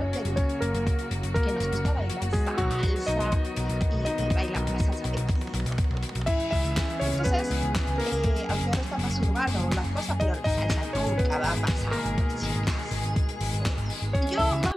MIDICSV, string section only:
0, 0, Header, 1, 2, 480
1, 0, Start_track
1, 0, Tempo, 491803
1, 366, Time_signature, 4, 2, 24, 8
1, 14366, End_track
2, 0, Start_track
2, 0, Title_t, "String section"
2, 0, Program_c, 0, 48
2, 0, Note_on_c, 0, 49, 86
2, 0, Note_on_c, 0, 54, 81
2, 0, Note_on_c, 0, 58, 76
2, 0, Note_on_c, 0, 66, 94
2, 2247, Note_off_c, 0, 49, 0
2, 2247, Note_off_c, 0, 58, 0
2, 2285, Note_on_c, 0, 51, 84
2, 2285, Note_on_c, 0, 59, 79
2, 6086, Note_off_c, 0, 54, 0
2, 6086, Note_off_c, 0, 66, 0
2, 6087, Note_off_c, 0, 51, 0
2, 6087, Note_off_c, 0, 59, 0
2, 6125, Note_on_c, 0, 56, 79
2, 6126, Note_on_c, 0, 52, 84
2, 6126, Note_on_c, 0, 61, 78
2, 6126, Note_on_c, 0, 68, 94
2, 8026, Note_off_c, 0, 52, 0
2, 8026, Note_off_c, 0, 56, 0
2, 8027, Note_off_c, 0, 61, 0
2, 8044, Note_on_c, 0, 58, 80
2, 8044, Note_on_c, 0, 61, 83
2, 8045, Note_on_c, 0, 54, 87
2, 9927, Note_off_c, 0, 68, 0
2, 9946, Note_off_c, 0, 54, 0
2, 9946, Note_off_c, 0, 58, 0
2, 9946, Note_off_c, 0, 61, 0
2, 9963, Note_on_c, 0, 51, 87
2, 9964, Note_on_c, 0, 47, 78
2, 9964, Note_on_c, 0, 56, 81
2, 9964, Note_on_c, 0, 68, 100
2, 13766, Note_off_c, 0, 47, 0
2, 13766, Note_off_c, 0, 51, 0
2, 13766, Note_off_c, 0, 68, 0
2, 13804, Note_on_c, 0, 68, 95
2, 13805, Note_on_c, 0, 52, 87
2, 13805, Note_on_c, 0, 61, 81
2, 14366, Note_off_c, 0, 52, 0
2, 14366, Note_off_c, 0, 56, 0
2, 14366, Note_off_c, 0, 61, 0
2, 14366, Note_off_c, 0, 68, 0
2, 14366, End_track
0, 0, End_of_file